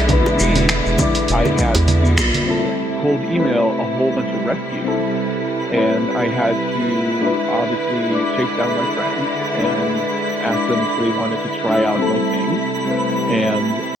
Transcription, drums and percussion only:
0.09 kick loud
0.09 closed hi-hat soft
0.09 low conga medium
0.09 shaker soft
0.26 high bongo medium
0.26 shaker soft
0.39 shaker medium
0.56 closed hi-hat medium
0.56 low conga medium
0.56 shaker soft
0.69 finger snap medium
0.69 closed hi-hat soft
0.69 high bongo medium
0.69 shaker soft
0.86 shaker soft
0.98 kick loud
0.98 high bongo medium
0.98 low conga medium
0.98 shaker medium
1.15 closed hi-hat medium
1.15 shaker soft
1.28 closed hi-hat soft
1.28 shaker soft
1.45 high bongo medium
1.45 low conga medium
1.45 shaker soft
1.58 kick loud
1.58 shaker medium
1.75 closed hi-hat medium
1.75 high bongo medium
1.75 shaker soft
1.88 closed hi-hat soft
1.88 low conga medium
1.88 shaker soft
2.05 shaker soft
2.18 finger snap medium
2.18 kick medium
2.18 high bongo medium
2.18 shaker medium
2.34 closed hi-hat medium
2.34 low conga medium
2.34 shaker soft
2.48 shaker soft
2.64 shaker soft
2.77 shaker medium
2.94 shaker soft
3.07 shaker soft
3.24 shaker soft
3.37 shaker medium
3.53 shaker soft
3.66 shaker soft
3.96 shaker medium
4.55 shaker medium
5.14 shaker medium
5.74 shaker medium
6.04 shaker soft
6.34 shaker medium
6.50 shaker soft
6.93 shaker medium
7.10 shaker soft
7.40 shaker soft
7.52 shaker medium
7.69 shaker soft
7.83 shaker soft
7.99 shaker soft
8.12 shaker medium
8.29 shaker soft
8.41 shaker soft
8.71 shaker medium
8.88 shaker soft
9.01 shaker soft
9.18 shaker soft
9.30 shaker medium
9.89 shaker medium
10.06 shaker soft
10.19 shaker soft
10.36 shaker soft
10.48 shaker medium
10.65 shaker soft
10.78 shaker soft
10.95 shaker soft
11.08 shaker medium
11.38 shaker soft
11.68 shaker medium
11.85 shaker soft
12.27 shaker medium
12.57 shaker soft
12.73 shaker soft
12.87 shaker medium
13.03 shaker soft
13.17 shaker soft
13.46 shaker medium
13.63 shaker soft
13.76 shaker soft

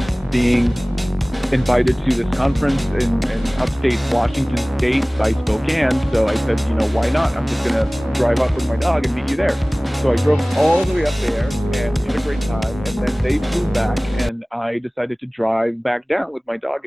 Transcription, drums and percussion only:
0.09 kick loud
0.09 closed hi-hat medium
0.32 open hi-hat medium
0.54 snare loud
0.54 closed hi-hat medium
0.67 kick medium
0.76 closed hi-hat medium
0.98 closed hi-hat medium
1.21 kick loud
1.21 closed hi-hat medium
1.33 snare soft
1.43 snare loud
1.43 closed hi-hat medium
1.66 closed hi-hat medium
1.87 kick loud
1.87 closed hi-hat medium
2.10 closed hi-hat medium
2.33 snare loud
2.33 closed hi-hat medium
2.45 kick loud
2.55 kick medium
2.55 closed hi-hat medium
2.68 snare soft
2.78 closed hi-hat medium
3.00 closed hi-hat medium
3.22 snare loud
3.22 closed hi-hat medium
3.44 snare soft
3.44 closed hi-hat medium
3.58 snare soft
3.67 kick loud
3.67 closed hi-hat medium
3.90 open hi-hat medium
4.11 snare loud
4.11 closed hi-hat medium
4.25 kick medium
4.34 closed hi-hat medium
4.57 closed hi-hat medium
4.79 kick medium
4.79 closed hi-hat medium
4.91 snare soft
5.02 snare loud
5.02 closed hi-hat medium
5.24 closed hi-hat medium
5.47 kick loud
5.47 closed hi-hat medium
5.69 closed hi-hat medium
5.91 snare loud
5.91 closed hi-hat medium
6.03 kick loud
6.13 kick medium
6.13 closed hi-hat medium
6.27 snare soft
6.36 closed hi-hat medium
6.58 closed hi-hat medium
6.80 snare loud
6.80 closed hi-hat medium
7.02 snare soft
7.02 closed hi-hat medium
7.15 snare soft
7.25 kick loud
7.25 closed hi-hat medium
7.47 open hi-hat medium
7.69 snare loud
7.69 closed hi-hat medium
7.82 kick medium
7.92 closed hi-hat medium
8.15 closed hi-hat medium
8.36 snare loud
8.36 closed hi-hat medium
8.49 kick medium
8.59 closed hi-hat medium
8.82 closed hi-hat medium
9.04 kick loud
9.04 closed hi-hat medium
9.28 closed hi-hat medium
9.49 snare loud
9.49 closed hi-hat medium
9.62 kick loud
9.72 kick medium
9.72 closed hi-hat medium
9.85 snare soft
9.94 closed hi-hat medium
10.17 closed hi-hat medium
10.39 snare loud
10.39 closed hi-hat medium
10.51 snare medium
10.51 closed hi-hat medium
10.57 snare medium
10.57 closed hi-hat medium
10.62 snare medium
10.62 closed hi-hat medium
10.74 snare soft
10.84 kick loud
10.84 closed hi-hat medium
11.06 open hi-hat medium
11.28 snare loud
11.28 closed hi-hat medium
11.41 kick medium
11.50 closed hi-hat medium
11.73 closed hi-hat medium
11.96 kick loud
11.96 closed hi-hat medium
12.08 snare soft
12.17 snare loud
12.17 closed hi-hat medium
12.41 closed hi-hat medium
12.62 kick loud
12.62 closed hi-hat medium
12.86 closed hi-hat medium
13.07 snare loud
13.07 closed hi-hat medium
13.20 kick medium
13.29 kick medium
13.29 closed hi-hat medium
13.42 snare medium
13.52 closed hi-hat medium
13.75 closed hi-hat medium
13.96 snare loud
13.96 closed hi-hat medium
14.19 snare soft
14.19 closed hi-hat medium

